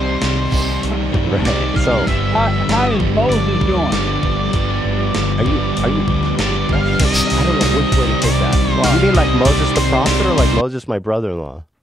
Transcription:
Already playing: fingered electric bass C2, overdriven electric guitar C3 D#3 G3 D#4 G4, string machine C3 C4 D#4 G4 C5, distorted electric guitar C4, lead electric guitar C5
0.22 fingered electric bass C2, snare, open hi-hat
0.52 fingered electric bass C2, overdriven electric guitar C3 D#3 G3 D#4 G4, kick
0.83 fingered electric bass C2, open hi-hat
1.12 fingered electric bass G2, distorted electric guitar C3 G3 C4, kick
1.45 fingered electric bass C2, overdriven electric guitar C3 D#3 G3 D#4 G4, distorted electric guitar C4, lead electric guitar D5, snare, open hi-hat
1.76 fingered electric bass C2, lead electric guitar F5, kick
2.07 fingered electric bass G1, overdriven electric guitar G2 D3 F3 G3 B3 G4, string machine G3 D4 F4 A4 B4, lead electric guitar E5, kick, open hi-hat
2.38 fingered electric bass G1
2.68 fingered electric bass G1, snare, open hi-hat
2.99 fingered electric bass G1, overdriven electric guitar G2 D3 F3 G3 B3 G4, kick
3.29 fingered electric bass G1, lead electric guitar D5, open hi-hat
3.60 fingered electric bass D2, distorted electric guitar G2 D3 G3, kick
3.91 fingered electric bass G1, overdriven electric guitar G2 D3 F3 G3 B3 G4, snare, open hi-hat
4.23 fingered electric bass G1, kick
4.53 fingered electric bass G1, overdriven electric guitar G2 D3 F3 G3 B3 G4, string machine G4, kick, open hi-hat
4.85 fingered electric bass G1
5.14 fingered electric bass G1, snare, open hi-hat
5.46 fingered electric bass G1, overdriven electric guitar G2 D3 F3 G3 B3 G4, kick
5.77 fingered electric bass G1, open hi-hat
6.06 fingered electric bass D2, distorted electric guitar G2 D3 G3, kick
6.23 snare
6.39 fingered electric bass G1, overdriven electric guitar G2 D3 F3 G3 B3 G4, lead electric guitar D5, snare, open hi-hat
6.69 fingered electric bass G1, lead electric guitar F5, kick
7.00 fingered electric bass C2, overdriven electric guitar C3 D#3 G3 C4 G4, string machine C3 C4 D#4 G4 C5, kick, open hi-hat, crash
7.05 lead electric guitar D#5
7.30 fingered electric bass C2, open hi-hat
7.61 fingered electric bass C2, snare, open hi-hat
7.92 fingered electric bass C2, overdriven electric guitar C3 D#3 G3 C4 G4, kick, open hi-hat
8.22 fingered electric bass C2, lead electric guitar D5, open hi-hat
8.53 fingered electric bass C2, kick, open hi-hat
8.69 lead electric guitar C5, snare
8.84 fingered electric bass C2, overdriven electric guitar C3 D#3 G3 C4 G4, lead electric guitar F5, snare, open hi-hat
9.14 fingered electric bass C2, distorted electric guitar C3 G3 C4, lead electric guitar D#5, kick, open hi-hat
9.45 fingered electric bass C2, overdriven electric guitar C3 D#3 G3 C4 G4, lead electric guitar D5, kick, open hi-hat
9.75 fingered electric bass C2, lead electric guitar C5, open hi-hat
10.06 fingered electric bass C2, snare, open hi-hat
10.38 fingered electric bass C2, overdriven electric guitar C3 D#3 G3 C4 G4, kick, open hi-hat

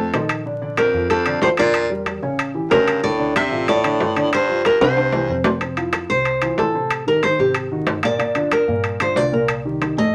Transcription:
Already playing: upright bass F2, baritone saxophone F2, grand piano A3 A4 C5, nylon-string guitar A4
0.13 upright bass A#1, grand piano D#3 D#4 D#5, high timbale, low timbale
0.29 high timbale
0.46 grand piano D3 D4 D5
0.62 grand piano D3 D4 D5
0.77 baritone saxophone F2, nylon-string guitar A#4, high timbale, low timbale
0.93 upright bass F2, grand piano F3 F4 A4
1.10 baritone saxophone F2, nylon-string guitar A4, high timbale
1.26 grand piano D3 D4 D5, high timbale
1.41 upright bass E2, baritone saxophone A2, grand piano F3 F4 A4, nylon-string guitar C5, low timbale
1.57 baritone saxophone A#2, grand piano D3 D4 D5, nylon-string guitar D5, high timbale
1.74 high timbale
1.90 grand piano G3 G4 A#4
2.06 high timbale, low timbale
2.23 upright bass A1, grand piano C#3 C#4 C#5
2.39 high timbale
2.54 grand piano E3 E4 G4
2.70 upright bass D2, baritone saxophone G2, grand piano C#3 C#4 C#5, nylon-string guitar A#4, high timbale, low timbale
2.88 high timbale
3.03 baritone saxophone A2, grand piano D3 D4 D5, nylon-string guitar D5
3.19 grand piano D3 D4 D5
3.36 baritone saxophone C3, nylon-string guitar E5, high timbale, low timbale
3.51 upright bass A1, grand piano F3 F4 A4
3.68 baritone saxophone A2, nylon-string guitar D5, high timbale
3.84 grand piano D3 D4 D5, high timbale
4.00 upright bass G1, grand piano F3 F4 A4, low timbale
4.16 grand piano D3 D4 D5, high timbale
4.32 baritone saxophone G2, nylon-string guitar C5, high timbale
4.49 grand piano F3 F4 G4
4.64 baritone saxophone G2, nylon-string guitar A#4, high timbale, low timbale
4.80 upright bass C2, baritone saxophone G2, grand piano C3 C4 C5, nylon-string guitar C5, high timbale
4.97 high timbale
5.12 grand piano E3 E4 G4, low timbale
5.28 upright bass F2, grand piano C3 C4 C5
5.44 low timbale
5.61 grand piano C3 C4 C5, high timbale
5.77 grand piano F3 E4 F4, high timbale
5.93 high timbale, low timbale
6.09 upright bass C2, grand piano C3 C4 C5, nylon-string guitar C5
6.25 high timbale
6.42 grand piano E3 E4 F4, high timbale
6.58 upright bass A1, grand piano E3 E4 F4, nylon-string guitar A4, low timbale
6.75 grand piano C3 C4 C5
6.91 high timbale
7.07 grand piano D#3 D#4 G4, nylon-string guitar A#4
7.23 grand piano D#3 D#4 G4, nylon-string guitar C5, high timbale, low timbale
7.39 upright bass G#1, grand piano C3 C4 C5, nylon-string guitar G4
7.55 high timbale
7.71 grand piano D#3 D#4 F#4
7.87 upright bass G1, high timbale, low timbale
8.03 grand piano A#2 A#3 A#4, nylon-string guitar D5, high timbale
8.18 grand piano A#2 A#3 A#4, high timbale
8.35 grand piano D3 D4 F4, high timbale
8.51 nylon-string guitar A#4, high timbale, low timbale
8.68 upright bass G2, grand piano A#2 A#3 A#4
8.84 high timbale
9.00 grand piano D3 D4 F4, nylon-string guitar C5, high timbale
9.15 upright bass C2, grand piano D3 D4 F4, nylon-string guitar D5, low timbale
9.32 grand piano A#2 A#3 A#4, nylon-string guitar A#4
9.48 high timbale
9.65 grand piano D#3 D#4 G4
9.81 grand piano D#3 D#4 G4, high timbale, low timbale
9.97 upright bass F2, grand piano A2 A3 A4, nylon-string guitar D#5

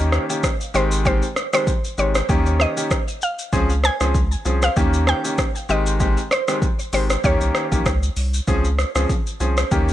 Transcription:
Already playing: sub bass D#2, grand piano D#3 A#3 C#4 G4, synth pluck D#5
0.12 cross-stick, shaker
0.29 grand piano D#3 A#3 C#4 G4, shaker
0.43 kick, cross-stick, shaker
0.61 shaker
0.74 sub bass G#1, grand piano D#3 G#3 C4 G4, synth pluck C5, shaker
0.92 shaker
1.05 grand piano D#3 G#3 C4 G4, synth pluck C5, kick, shaker
1.22 shaker
1.36 cross-stick, shaker
1.53 grand piano D#3 G#3 C4 G4, synth pluck C5, cross-stick, shaker
1.67 kick, shaker
1.84 shaker
1.98 sub bass G#1, grand piano D#3 G#3 C4 G4, synth pluck C#5, shaker
2.15 cross-stick, shaker
2.29 sub bass D#2, grand piano D#3 A#3 C#4 G4, kick, shaker
2.46 shaker
2.60 synth pluck D#5, cross-stick, shaker
2.77 grand piano D#3 A#3 C#4 G4, shaker
2.91 kick, cross-stick, shaker
3.08 shaker
3.22 synth pluck F5, shaker
3.39 shaker
3.53 sub bass C#2, grand piano F3 C4 C#4 G#4, kick, shaker
3.70 shaker
3.84 synth pluck G#5, cross-stick, shaker
4.00 sub bass C#2, grand piano F3 C4 C#4 G#4, cross-stick, shaker
4.15 kick, shaker
4.32 shaker
4.45 sub bass C2, grand piano F3 C4 C#4 G#4, shaker
4.62 synth pluck F5, cross-stick, shaker
4.76 sub bass D#2, grand piano D#3 A#3 C#4 G4, kick, shaker
4.93 shaker
5.07 synth pluck G5, cross-stick, shaker
5.24 grand piano D#3 A#3 C#4 G4, shaker
5.38 kick, cross-stick, shaker
5.55 shaker
5.69 sub bass G#1, grand piano D#3 G#3 C4 G4, synth pluck D#5, shaker
5.86 shaker
6.00 grand piano D#3 G#3 C4 G4, kick, shaker
6.17 shaker
6.31 synth pluck C5, cross-stick, shaker
6.48 grand piano D#3 G#3 C4 G4, cross-stick, shaker
6.62 kick, shaker
6.79 shaker
6.93 sub bass G#1, grand piano D#3 G#3 C4 G4, synth pluck C5, open hi-hat, shaker
7.10 cross-stick, shaker
7.24 sub bass D#2, grand piano D#3 A#3 C#4 G4, synth pluck C#5, kick, shaker
7.41 sub bass C2, shaker
7.55 cross-stick, shaker
7.72 sub bass A#1, grand piano D#3 A#3 C#4 G4, kick, shaker
7.86 sub bass C#2, kick, cross-stick, shaker
8.03 shaker
8.17 sub bass C2, open hi-hat, shaker
8.34 shaker
8.47 sub bass C#2, grand piano F3 C4 C#4 G#4, kick, shaker
8.65 shaker
8.79 cross-stick, shaker
8.95 sub bass C#2, grand piano F3 C4 C#4 G#4, cross-stick, shaker
9.09 kick, shaker
9.27 shaker
9.40 sub bass C2, grand piano F3 C4 C#4 G#4, shaker
9.57 cross-stick, shaker
9.71 sub bass D#2, grand piano D#3 A#3 C#4 G4, kick, shaker
9.88 shaker

